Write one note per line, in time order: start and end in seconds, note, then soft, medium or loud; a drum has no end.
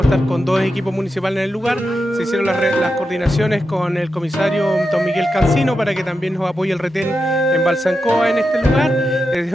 0.03 2.15 C3 medium
0.03 darbuka dum medium
0.03 frame drum medium
0.56 darbuka tek medium
0.56 frame drum medium
1.11 darbuka ka soft
1.64 1.77 A#3 medium
1.64 1.72 A#4 medium
1.64 darbuka ka soft
1.71 1.80 G#4 medium
1.78 2.47 A#3 medium
1.78 2.46 A#4 medium
2.45 2.52 C4 medium
2.45 2.97 C5 loud
2.53 2.60 C4 medium
2.61 2.68 C4 medium
2.70 2.75 C4 medium
2.70 darbuka tek medium
2.70 frame drum medium
2.76 2.83 C4 medium
2.84 2.91 C4 medium
3.26 5.38 D#3 loud
3.26 frame drum medium
3.26 darbuka dum medium
3.54 darbuka ka soft
4.33 5.65 D#4 medium
4.33 5.15 D#5 loud
4.33 darbuka tek medium
4.33 frame drum medium
5.14 5.68 F5 loud
5.41 7.53 D#3 loud
5.41 darbuka dum loud
5.41 frame drum loud
5.96 darbuka tek medium
6.23 darbuka ka soft
6.50 darbuka ka soft
7.02 8.08 C4 medium
7.02 darbuka ka soft
7.06 7.87 C5 loud
7.85 8.12 C#5 loud
8.09 8.64 D#4 medium
8.09 8.66 D#5 loud
8.09 darbuka tek medium
8.09 frame drum medium
8.64 9.35 C3 medium
8.64 9.35 C4 medium
8.64 9.35 C5 loud
8.64 darbuka dum medium
8.64 frame drum medium
8.92 darbuka ka soft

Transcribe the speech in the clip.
a estar con dos equipos municipales en el lugar. Se hicieron las, coordinaciones con el comisario don Miguel Cancino para que también nos apoye el retén en Balsancoa en este lugar. Es